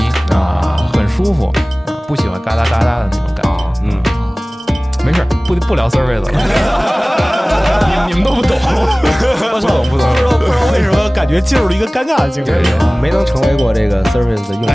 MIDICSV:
0, 0, Header, 1, 5, 480
1, 0, Start_track
1, 0, Key_signature, -3, "minor"
1, 0, Tempo, 625000
1, 718, Time_signature, 4, 2, 24, 8
1, 11316, End_track
2, 0, Start_track
2, 0, Title_t, "Felt piano"
2, 0, Program_c, 0, 0
2, 6950, Note_on_c, 0, 79, 91
2, 7431, Note_on_c, 0, 75, 79
2, 7448, Note_off_c, 0, 79, 0
2, 7486, Note_off_c, 0, 75, 0
2, 7673, Note_on_c, 0, 79, 91
2, 8125, Note_off_c, 0, 79, 0
2, 8146, Note_on_c, 0, 77, 79
2, 8388, Note_on_c, 0, 75, 86
2, 8400, Note_off_c, 0, 77, 0
2, 8616, Note_off_c, 0, 75, 0
2, 8627, Note_on_c, 0, 75, 74
2, 9562, Note_off_c, 0, 75, 0
2, 10072, Note_on_c, 0, 72, 85
2, 10298, Note_off_c, 0, 72, 0
2, 10309, Note_on_c, 0, 74, 104
2, 10787, Note_on_c, 0, 77, 98
2, 10808, Note_off_c, 0, 74, 0
2, 11242, Note_off_c, 0, 77, 0
2, 11266, Note_on_c, 0, 77, 95
2, 11316, Note_off_c, 0, 77, 0
2, 11316, End_track
3, 0, Start_track
3, 0, Title_t, "Five-string banjo"
3, 0, Program_c, 1, 105
3, 0, Note_on_c, 1, 58, 79
3, 0, Note_on_c, 1, 63, 60
3, 0, Note_on_c, 1, 67, 61
3, 228, Note_off_c, 1, 63, 0
3, 237, Note_on_c, 1, 63, 63
3, 470, Note_off_c, 1, 63, 0
3, 479, Note_on_c, 1, 63, 61
3, 719, Note_off_c, 1, 58, 0
3, 719, Note_on_c, 1, 58, 81
3, 1190, Note_off_c, 1, 63, 0
3, 1199, Note_on_c, 1, 63, 63
3, 1430, Note_off_c, 1, 63, 0
3, 1439, Note_on_c, 1, 63, 57
3, 1676, Note_off_c, 1, 58, 0
3, 1676, Note_on_c, 1, 58, 79
3, 1910, Note_off_c, 1, 67, 0
3, 1919, Note_on_c, 1, 67, 57
3, 2148, Note_off_c, 1, 63, 0
3, 2157, Note_on_c, 1, 63, 65
3, 2387, Note_off_c, 1, 63, 0
3, 2396, Note_on_c, 1, 63, 57
3, 2636, Note_on_c, 1, 50, 81
3, 2685, Note_off_c, 1, 63, 0
3, 2687, Note_off_c, 1, 67, 0
3, 2752, Note_off_c, 1, 58, 0
3, 3116, Note_on_c, 1, 58, 68
3, 3346, Note_off_c, 1, 58, 0
3, 3355, Note_on_c, 1, 58, 61
3, 3583, Note_off_c, 1, 50, 0
3, 3592, Note_on_c, 1, 50, 81
3, 3835, Note_on_c, 1, 65, 58
3, 4066, Note_off_c, 1, 58, 0
3, 4075, Note_on_c, 1, 58, 62
3, 4304, Note_off_c, 1, 58, 0
3, 4313, Note_on_c, 1, 58, 60
3, 4550, Note_off_c, 1, 50, 0
3, 4553, Note_on_c, 1, 53, 81
3, 4604, Note_off_c, 1, 58, 0
3, 4910, Note_off_c, 1, 65, 0
3, 5034, Note_on_c, 1, 60, 71
3, 5275, Note_off_c, 1, 60, 0
3, 5275, Note_on_c, 1, 60, 58
3, 5504, Note_off_c, 1, 53, 0
3, 5514, Note_on_c, 1, 53, 80
3, 5755, Note_on_c, 1, 63, 60
3, 5993, Note_off_c, 1, 60, 0
3, 5996, Note_on_c, 1, 60, 62
3, 6235, Note_off_c, 1, 60, 0
3, 6235, Note_on_c, 1, 60, 58
3, 6473, Note_off_c, 1, 53, 0
3, 6476, Note_off_c, 1, 60, 0
3, 6476, Note_on_c, 1, 60, 80
3, 6830, Note_off_c, 1, 63, 0
3, 6957, Note_on_c, 1, 63, 69
3, 7186, Note_off_c, 1, 63, 0
3, 7196, Note_on_c, 1, 63, 60
3, 7426, Note_off_c, 1, 60, 0
3, 7435, Note_on_c, 1, 60, 81
3, 7673, Note_on_c, 1, 67, 63
3, 7903, Note_off_c, 1, 63, 0
3, 7912, Note_on_c, 1, 63, 64
3, 8143, Note_off_c, 1, 63, 0
3, 8153, Note_on_c, 1, 63, 62
3, 8384, Note_off_c, 1, 60, 0
3, 8393, Note_on_c, 1, 60, 81
3, 8864, Note_off_c, 1, 63, 0
3, 8873, Note_on_c, 1, 63, 71
3, 9104, Note_off_c, 1, 63, 0
3, 9113, Note_on_c, 1, 63, 60
3, 9341, Note_off_c, 1, 60, 0
3, 9350, Note_on_c, 1, 60, 84
3, 9587, Note_off_c, 1, 63, 0
3, 9590, Note_on_c, 1, 65, 60
3, 9596, Note_off_c, 1, 67, 0
3, 9710, Note_off_c, 1, 65, 0
3, 9710, Note_on_c, 1, 67, 52
3, 9830, Note_on_c, 1, 63, 63
3, 10061, Note_off_c, 1, 63, 0
3, 10070, Note_on_c, 1, 63, 60
3, 10313, Note_on_c, 1, 50, 85
3, 10314, Note_off_c, 1, 60, 0
3, 10362, Note_off_c, 1, 63, 0
3, 10362, Note_off_c, 1, 67, 0
3, 10793, Note_on_c, 1, 58, 65
3, 11024, Note_off_c, 1, 58, 0
3, 11033, Note_on_c, 1, 58, 59
3, 11264, Note_off_c, 1, 50, 0
3, 11273, Note_on_c, 1, 50, 83
3, 11316, Note_off_c, 1, 50, 0
3, 11316, Note_off_c, 1, 58, 0
3, 11316, End_track
4, 0, Start_track
4, 0, Title_t, "Sub bass"
4, 0, Program_c, 2, 38
4, 0, Note_on_c, 2, 38, 75
4, 668, Note_off_c, 2, 38, 0
4, 723, Note_on_c, 2, 36, 83
4, 1388, Note_off_c, 2, 36, 0
4, 1921, Note_on_c, 2, 39, 100
4, 2227, Note_off_c, 2, 39, 0
4, 2277, Note_on_c, 2, 34, 72
4, 2584, Note_off_c, 2, 34, 0
4, 2641, Note_on_c, 2, 34, 84
4, 3306, Note_off_c, 2, 34, 0
4, 3601, Note_on_c, 2, 36, 82
4, 4507, Note_off_c, 2, 36, 0
4, 4560, Note_on_c, 2, 29, 95
4, 5226, Note_off_c, 2, 29, 0
4, 5760, Note_on_c, 2, 32, 99
4, 5996, Note_off_c, 2, 32, 0
4, 6000, Note_on_c, 2, 27, 99
4, 6173, Note_off_c, 2, 27, 0
4, 6242, Note_on_c, 2, 32, 97
4, 6414, Note_off_c, 2, 32, 0
4, 6481, Note_on_c, 2, 36, 87
4, 7146, Note_off_c, 2, 36, 0
4, 7439, Note_on_c, 2, 38, 87
4, 8346, Note_off_c, 2, 38, 0
4, 8398, Note_on_c, 2, 36, 92
4, 9065, Note_off_c, 2, 36, 0
4, 9597, Note_on_c, 2, 39, 97
4, 9904, Note_off_c, 2, 39, 0
4, 9954, Note_on_c, 2, 34, 73
4, 10263, Note_off_c, 2, 34, 0
4, 10318, Note_on_c, 2, 34, 85
4, 10985, Note_off_c, 2, 34, 0
4, 11279, Note_on_c, 2, 36, 79
4, 11316, Note_off_c, 2, 36, 0
4, 11316, End_track
5, 0, Start_track
5, 0, Title_t, "Drums"
5, 40, Note_on_c, 9, 82, 39
5, 78, Note_off_c, 9, 82, 0
5, 78, Note_on_c, 9, 82, 51
5, 113, Note_on_c, 9, 39, 80
5, 154, Note_off_c, 9, 82, 0
5, 190, Note_off_c, 9, 39, 0
5, 241, Note_on_c, 9, 82, 40
5, 243, Note_on_c, 9, 36, 100
5, 317, Note_off_c, 9, 82, 0
5, 320, Note_off_c, 9, 36, 0
5, 480, Note_on_c, 9, 82, 72
5, 557, Note_off_c, 9, 82, 0
5, 598, Note_on_c, 9, 75, 71
5, 601, Note_on_c, 9, 82, 32
5, 675, Note_off_c, 9, 75, 0
5, 678, Note_off_c, 9, 82, 0
5, 719, Note_on_c, 9, 82, 40
5, 723, Note_on_c, 9, 36, 90
5, 795, Note_off_c, 9, 82, 0
5, 800, Note_off_c, 9, 36, 0
5, 957, Note_on_c, 9, 82, 67
5, 1034, Note_off_c, 9, 82, 0
5, 1078, Note_on_c, 9, 82, 31
5, 1154, Note_off_c, 9, 82, 0
5, 1193, Note_on_c, 9, 39, 76
5, 1197, Note_on_c, 9, 82, 38
5, 1203, Note_on_c, 9, 36, 106
5, 1270, Note_off_c, 9, 39, 0
5, 1274, Note_off_c, 9, 82, 0
5, 1280, Note_off_c, 9, 36, 0
5, 1315, Note_on_c, 9, 75, 67
5, 1319, Note_on_c, 9, 82, 28
5, 1392, Note_off_c, 9, 75, 0
5, 1395, Note_off_c, 9, 82, 0
5, 1437, Note_on_c, 9, 82, 71
5, 1514, Note_off_c, 9, 82, 0
5, 1562, Note_on_c, 9, 82, 31
5, 1639, Note_off_c, 9, 82, 0
5, 1681, Note_on_c, 9, 36, 98
5, 1681, Note_on_c, 9, 82, 44
5, 1758, Note_off_c, 9, 36, 0
5, 1758, Note_off_c, 9, 82, 0
5, 1801, Note_on_c, 9, 82, 30
5, 1878, Note_off_c, 9, 82, 0
5, 1921, Note_on_c, 9, 82, 32
5, 1981, Note_off_c, 9, 82, 0
5, 1981, Note_on_c, 9, 82, 39
5, 2039, Note_on_c, 9, 39, 77
5, 2039, Note_on_c, 9, 75, 69
5, 2042, Note_off_c, 9, 82, 0
5, 2042, Note_on_c, 9, 82, 51
5, 2100, Note_off_c, 9, 82, 0
5, 2100, Note_on_c, 9, 82, 60
5, 2115, Note_off_c, 9, 39, 0
5, 2115, Note_off_c, 9, 75, 0
5, 2160, Note_off_c, 9, 82, 0
5, 2160, Note_on_c, 9, 36, 99
5, 2160, Note_on_c, 9, 82, 42
5, 2237, Note_off_c, 9, 36, 0
5, 2237, Note_off_c, 9, 82, 0
5, 2401, Note_on_c, 9, 82, 79
5, 2477, Note_off_c, 9, 82, 0
5, 2519, Note_on_c, 9, 82, 31
5, 2596, Note_off_c, 9, 82, 0
5, 2640, Note_on_c, 9, 36, 104
5, 2640, Note_on_c, 9, 82, 44
5, 2716, Note_off_c, 9, 36, 0
5, 2717, Note_off_c, 9, 82, 0
5, 2755, Note_on_c, 9, 75, 66
5, 2832, Note_off_c, 9, 75, 0
5, 2878, Note_on_c, 9, 82, 66
5, 2955, Note_off_c, 9, 82, 0
5, 3000, Note_on_c, 9, 82, 32
5, 3076, Note_off_c, 9, 82, 0
5, 3116, Note_on_c, 9, 39, 72
5, 3119, Note_on_c, 9, 82, 44
5, 3120, Note_on_c, 9, 36, 106
5, 3178, Note_off_c, 9, 82, 0
5, 3178, Note_on_c, 9, 82, 31
5, 3193, Note_off_c, 9, 39, 0
5, 3197, Note_off_c, 9, 36, 0
5, 3255, Note_off_c, 9, 82, 0
5, 3356, Note_on_c, 9, 82, 65
5, 3395, Note_off_c, 9, 82, 0
5, 3395, Note_on_c, 9, 82, 54
5, 3435, Note_off_c, 9, 82, 0
5, 3435, Note_on_c, 9, 82, 45
5, 3470, Note_on_c, 9, 75, 32
5, 3474, Note_off_c, 9, 82, 0
5, 3474, Note_on_c, 9, 82, 38
5, 3514, Note_off_c, 9, 82, 0
5, 3514, Note_on_c, 9, 82, 31
5, 3532, Note_off_c, 9, 75, 0
5, 3532, Note_on_c, 9, 75, 43
5, 3553, Note_off_c, 9, 82, 0
5, 3553, Note_on_c, 9, 82, 26
5, 3590, Note_off_c, 9, 75, 0
5, 3590, Note_on_c, 9, 75, 48
5, 3593, Note_off_c, 9, 82, 0
5, 3593, Note_on_c, 9, 82, 45
5, 3600, Note_on_c, 9, 36, 101
5, 3648, Note_off_c, 9, 75, 0
5, 3648, Note_on_c, 9, 75, 58
5, 3670, Note_off_c, 9, 82, 0
5, 3677, Note_off_c, 9, 36, 0
5, 3712, Note_on_c, 9, 82, 29
5, 3725, Note_off_c, 9, 75, 0
5, 3789, Note_off_c, 9, 82, 0
5, 3832, Note_on_c, 9, 82, 66
5, 3909, Note_off_c, 9, 82, 0
5, 3950, Note_on_c, 9, 39, 75
5, 3953, Note_on_c, 9, 82, 31
5, 4026, Note_off_c, 9, 39, 0
5, 4030, Note_off_c, 9, 82, 0
5, 4072, Note_on_c, 9, 82, 41
5, 4080, Note_on_c, 9, 36, 103
5, 4149, Note_off_c, 9, 82, 0
5, 4157, Note_off_c, 9, 36, 0
5, 4188, Note_on_c, 9, 75, 71
5, 4265, Note_off_c, 9, 75, 0
5, 4311, Note_on_c, 9, 82, 74
5, 4388, Note_off_c, 9, 82, 0
5, 4433, Note_on_c, 9, 82, 31
5, 4510, Note_off_c, 9, 82, 0
5, 4552, Note_on_c, 9, 82, 42
5, 4560, Note_on_c, 9, 36, 99
5, 4628, Note_off_c, 9, 82, 0
5, 4636, Note_off_c, 9, 36, 0
5, 4795, Note_on_c, 9, 82, 68
5, 4872, Note_off_c, 9, 82, 0
5, 4910, Note_on_c, 9, 75, 69
5, 4913, Note_on_c, 9, 82, 33
5, 4987, Note_off_c, 9, 75, 0
5, 4990, Note_off_c, 9, 82, 0
5, 5032, Note_on_c, 9, 39, 71
5, 5036, Note_on_c, 9, 82, 19
5, 5039, Note_on_c, 9, 36, 99
5, 5054, Note_off_c, 9, 82, 0
5, 5054, Note_on_c, 9, 82, 21
5, 5070, Note_off_c, 9, 82, 0
5, 5070, Note_on_c, 9, 82, 22
5, 5085, Note_off_c, 9, 82, 0
5, 5085, Note_on_c, 9, 82, 27
5, 5105, Note_off_c, 9, 82, 0
5, 5105, Note_on_c, 9, 82, 29
5, 5109, Note_off_c, 9, 39, 0
5, 5116, Note_off_c, 9, 36, 0
5, 5124, Note_off_c, 9, 82, 0
5, 5124, Note_on_c, 9, 82, 36
5, 5136, Note_off_c, 9, 82, 0
5, 5136, Note_on_c, 9, 82, 33
5, 5213, Note_off_c, 9, 82, 0
5, 5278, Note_on_c, 9, 82, 72
5, 5354, Note_off_c, 9, 82, 0
5, 5397, Note_on_c, 9, 82, 32
5, 5415, Note_off_c, 9, 82, 0
5, 5415, Note_on_c, 9, 82, 25
5, 5431, Note_off_c, 9, 82, 0
5, 5431, Note_on_c, 9, 82, 21
5, 5446, Note_off_c, 9, 82, 0
5, 5446, Note_on_c, 9, 82, 15
5, 5462, Note_off_c, 9, 82, 0
5, 5462, Note_on_c, 9, 82, 14
5, 5480, Note_off_c, 9, 82, 0
5, 5480, Note_on_c, 9, 82, 11
5, 5500, Note_off_c, 9, 82, 0
5, 5500, Note_on_c, 9, 82, 9
5, 5514, Note_off_c, 9, 82, 0
5, 5514, Note_on_c, 9, 82, 45
5, 5519, Note_on_c, 9, 36, 94
5, 5591, Note_off_c, 9, 82, 0
5, 5596, Note_off_c, 9, 36, 0
5, 5631, Note_on_c, 9, 75, 69
5, 5635, Note_on_c, 9, 82, 28
5, 5675, Note_off_c, 9, 82, 0
5, 5675, Note_on_c, 9, 82, 22
5, 5708, Note_off_c, 9, 75, 0
5, 5716, Note_off_c, 9, 82, 0
5, 5716, Note_on_c, 9, 82, 19
5, 5758, Note_off_c, 9, 82, 0
5, 5758, Note_on_c, 9, 82, 68
5, 5799, Note_off_c, 9, 82, 0
5, 5799, Note_on_c, 9, 82, 12
5, 5838, Note_off_c, 9, 82, 0
5, 5838, Note_on_c, 9, 82, 10
5, 5876, Note_on_c, 9, 39, 73
5, 5879, Note_off_c, 9, 82, 0
5, 5879, Note_on_c, 9, 82, 33
5, 5952, Note_off_c, 9, 39, 0
5, 5956, Note_off_c, 9, 82, 0
5, 5999, Note_on_c, 9, 36, 107
5, 5999, Note_on_c, 9, 82, 43
5, 6075, Note_off_c, 9, 82, 0
5, 6076, Note_off_c, 9, 36, 0
5, 6118, Note_on_c, 9, 82, 31
5, 6195, Note_off_c, 9, 82, 0
5, 6236, Note_on_c, 9, 82, 74
5, 6313, Note_off_c, 9, 82, 0
5, 6354, Note_on_c, 9, 75, 70
5, 6386, Note_off_c, 9, 75, 0
5, 6386, Note_on_c, 9, 75, 53
5, 6417, Note_off_c, 9, 75, 0
5, 6417, Note_on_c, 9, 75, 44
5, 6446, Note_off_c, 9, 75, 0
5, 6446, Note_on_c, 9, 75, 39
5, 6478, Note_off_c, 9, 75, 0
5, 6478, Note_on_c, 9, 75, 29
5, 6480, Note_on_c, 9, 36, 88
5, 6482, Note_on_c, 9, 82, 40
5, 6508, Note_off_c, 9, 75, 0
5, 6508, Note_on_c, 9, 75, 24
5, 6557, Note_off_c, 9, 36, 0
5, 6559, Note_off_c, 9, 82, 0
5, 6570, Note_off_c, 9, 75, 0
5, 6570, Note_on_c, 9, 75, 15
5, 6647, Note_off_c, 9, 75, 0
5, 6723, Note_on_c, 9, 82, 67
5, 6800, Note_off_c, 9, 82, 0
5, 6843, Note_on_c, 9, 75, 75
5, 6846, Note_on_c, 9, 82, 34
5, 6920, Note_off_c, 9, 75, 0
5, 6923, Note_off_c, 9, 82, 0
5, 6959, Note_on_c, 9, 36, 95
5, 6960, Note_on_c, 9, 39, 67
5, 6964, Note_on_c, 9, 82, 41
5, 7036, Note_off_c, 9, 36, 0
5, 7037, Note_off_c, 9, 39, 0
5, 7041, Note_off_c, 9, 82, 0
5, 7082, Note_on_c, 9, 82, 29
5, 7159, Note_off_c, 9, 82, 0
5, 7204, Note_on_c, 9, 82, 70
5, 7281, Note_off_c, 9, 82, 0
5, 7326, Note_on_c, 9, 82, 30
5, 7402, Note_off_c, 9, 82, 0
5, 7439, Note_on_c, 9, 36, 96
5, 7441, Note_on_c, 9, 82, 42
5, 7515, Note_off_c, 9, 36, 0
5, 7517, Note_off_c, 9, 82, 0
5, 7558, Note_on_c, 9, 75, 76
5, 7562, Note_on_c, 9, 82, 29
5, 7635, Note_off_c, 9, 75, 0
5, 7638, Note_off_c, 9, 82, 0
5, 7684, Note_on_c, 9, 82, 68
5, 7760, Note_off_c, 9, 82, 0
5, 7800, Note_on_c, 9, 39, 72
5, 7804, Note_on_c, 9, 82, 31
5, 7877, Note_off_c, 9, 39, 0
5, 7881, Note_off_c, 9, 82, 0
5, 7918, Note_on_c, 9, 36, 103
5, 7923, Note_on_c, 9, 82, 42
5, 7995, Note_off_c, 9, 36, 0
5, 8000, Note_off_c, 9, 82, 0
5, 8162, Note_on_c, 9, 82, 33
5, 8191, Note_off_c, 9, 82, 0
5, 8191, Note_on_c, 9, 82, 43
5, 8219, Note_off_c, 9, 82, 0
5, 8219, Note_on_c, 9, 82, 49
5, 8249, Note_off_c, 9, 82, 0
5, 8249, Note_on_c, 9, 82, 64
5, 8280, Note_off_c, 9, 82, 0
5, 8280, Note_on_c, 9, 82, 28
5, 8341, Note_off_c, 9, 82, 0
5, 8341, Note_on_c, 9, 82, 18
5, 8370, Note_off_c, 9, 82, 0
5, 8370, Note_on_c, 9, 82, 16
5, 8397, Note_on_c, 9, 36, 93
5, 8400, Note_off_c, 9, 82, 0
5, 8400, Note_on_c, 9, 82, 41
5, 8474, Note_off_c, 9, 36, 0
5, 8477, Note_off_c, 9, 82, 0
5, 8758, Note_on_c, 9, 82, 30
5, 8835, Note_off_c, 9, 82, 0
5, 8876, Note_on_c, 9, 36, 96
5, 8876, Note_on_c, 9, 39, 66
5, 8879, Note_on_c, 9, 82, 16
5, 8952, Note_off_c, 9, 39, 0
5, 8953, Note_off_c, 9, 36, 0
5, 8956, Note_off_c, 9, 82, 0
5, 8958, Note_on_c, 9, 82, 24
5, 8996, Note_on_c, 9, 75, 72
5, 8999, Note_off_c, 9, 82, 0
5, 8999, Note_on_c, 9, 82, 26
5, 9038, Note_off_c, 9, 82, 0
5, 9038, Note_on_c, 9, 82, 32
5, 9072, Note_off_c, 9, 75, 0
5, 9115, Note_off_c, 9, 82, 0
5, 9117, Note_on_c, 9, 82, 65
5, 9194, Note_off_c, 9, 82, 0
5, 9238, Note_on_c, 9, 82, 30
5, 9315, Note_off_c, 9, 82, 0
5, 9357, Note_on_c, 9, 36, 94
5, 9359, Note_on_c, 9, 82, 38
5, 9433, Note_off_c, 9, 36, 0
5, 9436, Note_off_c, 9, 82, 0
5, 9479, Note_on_c, 9, 82, 30
5, 9556, Note_off_c, 9, 82, 0
5, 9715, Note_on_c, 9, 39, 73
5, 9715, Note_on_c, 9, 75, 84
5, 9719, Note_on_c, 9, 82, 33
5, 9792, Note_off_c, 9, 39, 0
5, 9792, Note_off_c, 9, 75, 0
5, 9796, Note_off_c, 9, 82, 0
5, 9837, Note_on_c, 9, 36, 97
5, 9839, Note_on_c, 9, 82, 42
5, 9913, Note_off_c, 9, 36, 0
5, 9916, Note_off_c, 9, 82, 0
5, 10080, Note_on_c, 9, 82, 34
5, 10139, Note_off_c, 9, 82, 0
5, 10139, Note_on_c, 9, 82, 40
5, 10200, Note_off_c, 9, 82, 0
5, 10200, Note_on_c, 9, 82, 46
5, 10260, Note_off_c, 9, 82, 0
5, 10260, Note_on_c, 9, 82, 57
5, 10317, Note_on_c, 9, 36, 95
5, 10320, Note_off_c, 9, 82, 0
5, 10320, Note_on_c, 9, 82, 37
5, 10394, Note_off_c, 9, 36, 0
5, 10396, Note_off_c, 9, 82, 0
5, 10435, Note_on_c, 9, 75, 84
5, 10511, Note_off_c, 9, 75, 0
5, 10558, Note_on_c, 9, 82, 66
5, 10635, Note_off_c, 9, 82, 0
5, 10678, Note_on_c, 9, 82, 33
5, 10754, Note_off_c, 9, 82, 0
5, 10797, Note_on_c, 9, 36, 98
5, 10797, Note_on_c, 9, 39, 71
5, 10800, Note_on_c, 9, 82, 39
5, 10873, Note_off_c, 9, 39, 0
5, 10874, Note_off_c, 9, 36, 0
5, 10877, Note_off_c, 9, 82, 0
5, 10922, Note_on_c, 9, 82, 29
5, 10998, Note_off_c, 9, 82, 0
5, 11039, Note_on_c, 9, 82, 64
5, 11115, Note_off_c, 9, 82, 0
5, 11156, Note_on_c, 9, 75, 35
5, 11160, Note_on_c, 9, 82, 29
5, 11233, Note_off_c, 9, 75, 0
5, 11237, Note_off_c, 9, 82, 0
5, 11238, Note_on_c, 9, 75, 51
5, 11278, Note_on_c, 9, 36, 100
5, 11279, Note_on_c, 9, 82, 42
5, 11315, Note_off_c, 9, 75, 0
5, 11316, Note_off_c, 9, 36, 0
5, 11316, Note_off_c, 9, 82, 0
5, 11316, End_track
0, 0, End_of_file